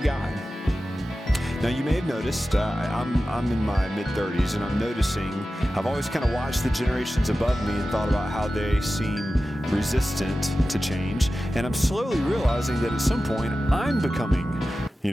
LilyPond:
<<
  \new Staff \with { instrumentName = "Glockenspiel" } { \time 4/4 \key fis \minor \tempo 4 = 97 a'''2 b'''2 | e'''2 gis'''8 fis'''8 e'''4 | e'''4 e'''8 fis'''8 gis'''4. r8 | \tuplet 3/2 { e'''8 fis'''8 e'''8 fis'''8 e'''8 fis'''8 e'''8 fis'''8 gis'''8~ } gis'''4~ |
gis'''4. r2 r8 | \tuplet 3/2 { e'''8 fis'''8 e'''8 fis'''8 e'''8 fis'''8 e'''8 fis'''8 cis'''8~ } cis'''4 | }
  \new Staff \with { instrumentName = "Overdriven electric guitar" } { \time 4/4 \key fis \minor e8 e8 a8 cis'8 e8 d'8 b8 gis'8 | e8 e8 b8 cis'8 a'8 cis'8 b8 a'8 | e8 e8 a8 cis'8 b8 d'8 b8 gis'8 | <b d' gis'>2.~ <b d' gis'>8 <b d' gis'>8 |
<a cis' fis'>2.~ <a cis' fis'>8 <a cis' fis'>8 | <e gis cis' gis'>2.~ <e gis cis' gis'>8 <e gis cis' gis'>8 | }
  \new Staff \with { instrumentName = "Clean electric guitar" } { \time 4/4 \key fis \minor <fis a cis' e'>8. <a cis' e'>16 <fis a cis' e'>16 <a cis' e'>8 <a cis' e'>16 <e, b, e gis d' e'>16 <e gis d' e'>16 <e gis d' e'>8 <e, b, e gis d' e'>16 <e gis d' e'>16 <e gis d' e'>16 <e gis d' e'>16 | <a, e b cis' e'>8. <b cis' e'>16 <a, e b cis' e'>16 <b cis' e'>8 <b cis' e'>8 <b cis' e'>16 <e b cis' e'>8 <a, e b cis' e'>16 <b cis' e'>16 <e b cis' e'>16 <b cis' e'>16 | <fis a cis' e'>8. <a cis' e'>16 <fis a cis' e'>16 <a cis' e'>8 <a cis' e'>16 <e, b, e gis d' e'>16 <e gis d' e'>16 <e gis d' e'>8 <e, b, e gis d' e'>16 <e gis d' e'>16 <e gis d' e'>16 <e gis d' e'>16 | <e, b, e gis d' e'>2.~ <e, b, e gis d' e'>8 <e, b, e gis d' e'>8 |
<fis, cis e a cis' fis'>2.~ <fis, cis e a cis' fis'>8 <fis, cis e a cis' fis'>8 | <cis e gis b e'>2.~ <cis e gis b e'>8 <cis e gis b e'>8 | }
  \new Staff \with { instrumentName = "Fingered electric bass" } { \clef bass \time 4/4 \key fis \minor fis,,8 r8 fis,8 b,,16 r16 e,,8 gis,,16 r16 b,,16 r16 e,,8 | a,,4 fis,,8 cis,8 r8 cis,16 r16 a,,8 cis,16 r16 | fis,,8 r8 fis,8 b,,16 r16 e,,8 gis,,16 r16 b,,16 r16 e,,8 | e,,8. e,,8. e,,8. gis,,8 r16 d,8. f,,16 |
fis,,8 fis,,8. fis,,8. fis,,8. cis,8 r16 c,8 | cis,8. cis,8. cis,8. e,8 r16 b,,8. b,,16 | }
  \new DrumStaff \with { instrumentName = "Drums" } \drummode { \time 4/4 bd8 hh8 <bd sn>8 hh8 bd8 hh8 <bd sn>8 hh8 | bd8 hh8 <bd sn>8 hh8 bd8 hh8 <bd sn>8 hh8 | bd8 hh8 <bd sn>8 hh8 bd8 bd16 bd16 bd8 bd16 sn16 | <cymc bd>8 hh8 <bd sn>8 hh8 bd8 hh8 <bd sn>8 <hh sn>8 |
bd8 hh8 <bd sn>8 hh8 bd8 hh8 <bd sn>8 <hh sn>8 | bd8 hh8 <bd sn>8 hh8 bd8 hh8 <bd sn>8 <hh sn>8 | }
>>